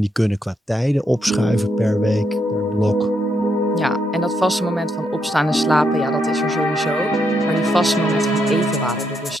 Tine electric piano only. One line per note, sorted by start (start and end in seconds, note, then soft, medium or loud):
1.27 2.84 G#3 medium
1.27 2.85 B3 medium
1.27 2.86 D#4 medium
1.27 2.86 G#4 medium
2.87 3.38 G#3 medium
2.87 3.38 B3 medium
2.87 3.39 D#4 medium
2.87 3.39 B4 medium
3.39 5.25 G#3 medium
3.39 5.25 B3 medium
3.39 5.26 D#4 medium
3.39 5.27 G#4 medium
5.51 7.09 A#3 medium
5.51 7.10 C#4 medium
5.51 7.11 D#4 medium
5.55 7.11 G4 medium
7.12 7.63 G#3 medium
7.12 7.63 C#4 medium
7.12 7.63 E4 medium
7.12 7.64 B4 medium
7.64 8.69 G#3 medium
7.64 8.70 C#4 medium
7.64 8.70 E4 medium
7.68 8.71 G#4 medium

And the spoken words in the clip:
die kunnen qua tijden opschuiven per week, per blok. Ja, en dat vaste moment van opstaan en slapen, ja, dat is er sowieso. Maar die vaste momenten van eten waren er dus